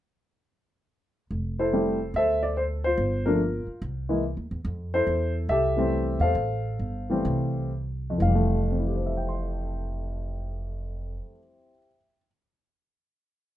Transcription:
1.31 upright bass F1
1.59 grand piano E4 A4 C5
1.73 grand piano G3 A3 C4 E4
2.14 upright bass D2, grand piano A4 C5 E5
2.43 grand piano D5
2.57 grand piano C5
2.84 grand piano F4 C5
2.98 upright bass G1
3.26 grand piano F3 A3 A#3 D4 F4 A#4
3.67 muted upright bass stroke
3.82 upright bass C2
4.09 grand piano E3 G#3 A#3 E4
4.37 upright bass D#2
4.51 upright bass E2
4.65 upright bass F2
4.94 grand piano E4 A4 C5
5.07 upright bass E2
5.49 upright bass C2, grand piano G4 A4 E5
5.76 grand piano E3 G3 A3 C4
6.20 upright bass E2, grand piano A4 C5 F5
6.35 upright bass A1
6.79 upright bass G1
7.10 grand piano E3 G3 A3 C4
7.25 upright bass C2
8.10 grand piano F2
8.18 upright bass F1, grand piano E3 F5
8.27 grand piano G3
8.35 grand piano A3
8.71 grand piano C4
8.80 grand piano E4
8.87 grand piano G4
8.96 grand piano C5
9.06 grand piano E5
9.17 grand piano G5
9.29 grand piano C6

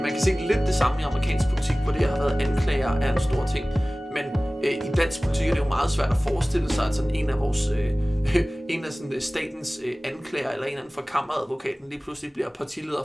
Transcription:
Already playing: synth keys A#3 D#4 G#4 C#5, synth texture F#5
0.09 open hi-hat, cabasa
0.22 kick, open hi-hat, cabasa
0.39 cabasa
0.50 analog synth bass G#1, synth keys A#3 D#4 G#4, cabasa
0.54 synth keys C#5
0.68 open hi-hat, cabasa
0.81 kick, cross-stick, cajon slap, open hi-hat, cabasa
1.11 analog synth bass G#1, cabasa
1.27 open hi-hat, cabasa
1.40 kick, open hi-hat, cabasa
1.57 cajon slap, cabasa
1.70 cajon bass, cabasa
1.86 open hi-hat, cabasa
1.97 analog synth bass G#1, synth keys A#3 D#4 G#4, kick, open hi-hat, cabasa
2.01 synth keys C#5
2.16 cajon slap
2.29 cajon slap, cabasa
2.45 cajon slap, open hi-hat, cabasa
2.58 kick, open hi-hat, cabasa
2.75 cabasa
2.86 analog synth bass G#1, synth keys A#3 D#4 G#4 C#5, cabasa
3.04 open hi-hat, cabasa
3.16 kick, cross-stick, open hi-hat, cabasa
3.33 cajon bass
3.46 cabasa
3.63 analog synth bass D#1, open hi-hat, cabasa
3.76 kick, open hi-hat
3.92 cabasa
4.05 cabasa
4.21 open hi-hat, cabasa
4.32 synth keys A#3 D#4 G#4 C#5, kick, open hi-hat
4.64 cabasa
4.80 cajon slap, open hi-hat
4.93 kick, open hi-hat
5.10 cabasa
5.21 analog synth bass G#1, synth keys A#3 D#4 G#4, cajon bass
5.25 synth keys C#5
5.39 open hi-hat
5.52 kick, cross-stick, cajon slap, open hi-hat
5.82 analog synth bass G#1, cabasa
5.98 open hi-hat, cabasa
6.11 kick, open hi-hat
6.27 cajon slap
6.41 cajon bass
6.57 open hi-hat
6.67 analog synth bass G#1, synth keys A#3 D#4 G#4, snare
6.73 synth keys C5

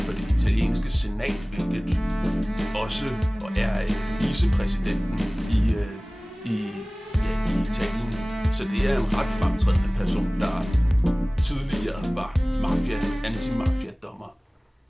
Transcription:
Already playing: 808-style bass D1, reed electric piano F3 A#3 C4 D4
0.16 snare
0.29 808-style bass A1, closed hi-hat
0.47 kick
0.61 808-style bass D1, reed electric piano F3 A#3 C4 D4, closed hi-hat
0.94 kick, closed hi-hat
1.27 snare, closed hi-hat
1.58 reed electric piano F3 A3 C4 D4, closed hi-hat
1.92 808-style bass D1, cello A3, kick, closed hi-hat, riser
2.10 closed hi-hat
2.23 reed electric piano F3 A3 C4 D4, snare, closed hi-hat
2.42 cello A3, closed hi-hat
2.57 snare, closed hi-hat
2.90 cello A3, snare, closed hi-hat
3.08 closed hi-hat
3.22 kick, closed hi-hat
3.40 cello G3, closed hi-hat
3.55 808-style bass D1, snare, closed hi-hat
3.75 snare
3.88 cello A3, snare, closed hi-hat
4.07 snare
4.19 reed electric piano F3 A3 C4 D4, snare, closed hi-hat
4.39 808-style bass A1, cello G3
4.53 808-style bass D1, kick, closed hi-hat
4.83 reed electric piano F3 A#3, closed hi-hat
4.87 reed electric piano C4 D4, snare
5.18 snare, closed hi-hat
5.38 snare
5.51 808-style bass A1, snare, closed hi-hat
5.69 kick
7.14 808-style bass D1, cello A3, kick, closed hi-hat
7.32 closed hi-hat
7.45 reed electric piano F3 A3 C4 D4, snare, closed hi-hat
7.65 cello A3, closed hi-hat
7.80 snare, closed hi-hat
8.12 cello A3, snare, closed hi-hat
8.30 closed hi-hat
8.45 kick, closed hi-hat
8.63 cello G3, closed hi-hat
8.78 808-style bass D1, snare, closed hi-hat
8.97 snare
9.10 cello A3, snare, closed hi-hat
9.30 snare
9.41 reed electric piano F3 A3 C4 D4, kick, closed hi-hat
9.61 808-style bass A1, cello G3
9.75 808-style bass D1, kick, closed hi-hat
10.04 reed electric piano F3 A#3
10.08 reed electric piano C4 D4, snare, closed hi-hat
10.41 snare, closed hi-hat
10.61 snare
10.73 808-style bass A1, closed hi-hat
10.91 kick
11.04 808-style bass D1, reed electric piano F3 A#3 C4 D4, closed hi-hat
11.38 kick, closed hi-hat
11.71 snare, closed hi-hat
12.01 reed electric piano F3 A#3 C4 F4, closed hi-hat
12.36 808-style bass D1, cello C4, kick, closed hi-hat
12.54 closed hi-hat
12.67 reed electric piano F3 A3 C4 D4, snare, closed hi-hat
12.87 cello D4, closed hi-hat
13.01 snare, closed hi-hat
13.34 cello C4, snare, closed hi-hat
13.51 closed hi-hat
13.66 kick, closed hi-hat

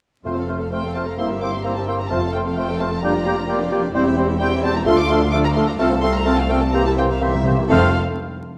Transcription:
0.25 double bass section F1, timpani F2, cello section F2, bassoon A3, viola section A3 F4, clarinet C4, french horn section C4 F4, violin section C5, oboe C5, flute section F6
0.36 viola section C4 A4, violin section A4 F5
0.48 viola section A3 F4, bassoon A3, clarinet C4, violin section C5, oboe C5, flute section F6
0.60 viola section C4 A4, violin section A4 F5
0.71 bassoon A3, viola section A3 F4, clarinet C4, violin section C5 G5, oboe C5, flute section F6
0.83 viola section C4 A4, violin section A4 F5
0.95 bassoon A3, viola section A3 F4, clarinet C4, violin section C5 A5, oboe C5, flute section F6
1.06 viola section C4 A4, violin section A4 F5 A#5
1.17 double bass section G1, cello section G2, viola section A#3 E4, bassoon A#3, french horn section A#3 E4, clarinet C4, violin section G4 C5 C6, oboe C5, flute section E6
1.29 viola section C4 G4, violin section A#4 E5
1.41 bassoon A#3, viola section A#3 E4, clarinet C4, violin section G4 C5 D6, oboe C5, flute section E6
1.53 viola section C4 G4, violin section A#4 E5 C6
1.64 bassoon A#3, viola section A#3 E4, clarinet C4, violin section G4 C5 A#5, oboe C5, flute section E6
1.76 viola section C4 G4, violin section A#4 E5 A5
1.87 viola section A#3 E4, bassoon A#3, clarinet C4, violin section G4 C5 G5, oboe C5, flute section E6
1.99 viola section C4 G4, violin section A#4 E5 A#5
2.09 double bass section F1, cello section F2, timpani F2, bassoon A3, french horn section A3 F4, viola section A3 F4, clarinet C4, violin section C5 A5, oboe C5, flute section F6
2.22 viola section C4 A4, violin section A4 F5
2.32 bassoon A3, viola section A3 F4, clarinet C4, oboe C5, violin section C5 G5, flute section F6
2.46 viola section C4 A4, violin section A4 F5
2.56 bassoon A3, viola section A3 F4, clarinet C4, violin section C5 G5, oboe C5, flute section F6
2.69 viola section C4 A4, violin section A4 F5
2.78 bassoon A3, viola section A3 F4, clarinet C4, violin section C5 A5, oboe C5, flute section F6
2.92 viola section C4 A4, violin section A4 F5
3.01 bassoon G3, french horn section G3 D4, clarinet A#3, viola section F4 G4, violin section F4 A#4 A#5, oboe D5, flute section G6
3.14 viola section D4 F4, violin section G4 D5
3.25 bassoon G3, clarinet A#3, viola section F4 G4, violin section F4 A#4, oboe D5, flute section G6
3.36 viola section D4 F4, violin section G4 D5
3.47 bassoon G3, clarinet A#3, violin section F4 A#4, viola section F4 G4, oboe D5, flute section G6
3.59 viola section D4 F4, violin section G4 D5
3.71 bassoon G3, clarinet A#3, viola section F4 G4, violin section F4 A#4, oboe D5, flute section G6
3.82 viola section D4 F4, violin section G4 D5
3.93 double bass section E1, cello section E2, bassoon G3, french horn section G3 C4, clarinet C4, violin section E4 C5, viola section E4 G4, oboe C5, flute section G6
4.04 viola section C4 E4, violin section G4 E5
4.16 bassoon G3, clarinet C4, viola section E4 G4, violin section E4 C5, oboe C5, flute section G6
4.28 viola section C4 E4, violin section G4 E5
4.39 bassoon G3, clarinet C4, viola section E4 G4, violin section E4 C5 G5, oboe C5, flute section G6
4.51 viola section C4 E4, violin section G4 E5
4.63 bassoon G3, clarinet C4, viola section E4 G4, violin section E4 C5 A5, oboe C5, flute section G6
4.74 viola section C4 E4, violin section G4 E5 A#5
4.85 cello section D2, double bass section D2, viola section F3 F4, french horn section A3 F4, bassoon A3, clarinet D4, violin section F4 D5 C6, oboe A4, flute section F6
4.97 viola section A3 D4, violin section A4 F5 D6
5.09 viola section F3 F4, bassoon A3, clarinet D4, violin section F4 D5 C6, oboe A4, flute section F6
5.21 viola section A3 D4, violin section A4 F5
5.31 viola section F3 F4, bassoon A3, clarinet D4, violin section F4 D5 D6, oboe A4, flute section F6
5.44 viola section A3 D4, violin section A4 F5 A#5
5.54 viola section F3 F4, bassoon A3, clarinet D4, violin section F4 D5 C6, oboe A4, flute section F6
5.67 viola section A3 D4, violin section A4 F5 A#5
5.79 cello section C2, double bass section C2, bassoon A3, french horn section A3 F4, viola section C4 F4, clarinet C4, oboe A4, violin section C5 F5 A5, flute section F6
5.90 viola section A3 C4, violin section A4 A5
6.01 bassoon A3, viola section C4 F4, clarinet C4, oboe A4, violin section C5 F5 C6, flute section F6
6.14 viola section A3 C4, violin section A4 A5 A#5
6.25 bassoon A3, viola section C4 F4, clarinet C4, oboe A4, violin section C5 F5 A5, flute section F6
6.37 viola section A3 C4, violin section A4 F5 A5
6.49 bassoon A3, clarinet C4, viola section C4 F4, oboe A4, violin section C5 F5 G5, flute section F6
6.60 viola section A3 C4, violin section A4 A5
6.72 viola section E3 G4, bassoon A#3, french horn section A#3 G4, clarinet C4, violin section C5 A#5, oboe C5, flute section G6
6.81 timpani C3, violin section E5
6.85 timpani C3, viola section G3 E4, violin section A#4 A5
6.97 timpani C3, viola section E3 G4, bassoon A#3, clarinet C4, violin section C5 G5, oboe C5, flute section G6
7.04 timpani C3
7.09 timpani C3, viola section G3 E4, violin section A#4 E5 F5
7.20 timpani C3, viola section E3 G4, bassoon A#3, clarinet C4, violin section C5 E5, oboe C5, flute section G6
7.28 timpani C3
7.33 timpani C3, viola section G3 E4, violin section A#4 E5
7.43 timpani C3, viola section E3 G4, bassoon A#3, clarinet C4, violin section C5, flute section G6
7.47 timpani C3, oboe C5
7.58 timpani C3, viola section G3 E4, violin section A#4 E5
7.69 double bass section F1, cello section F2, timpani F2, bassoon A3, viola section A3 F4, french horn section C4 A4, clarinet C4, violin section A4 C5 F5, oboe C5, flute section F6

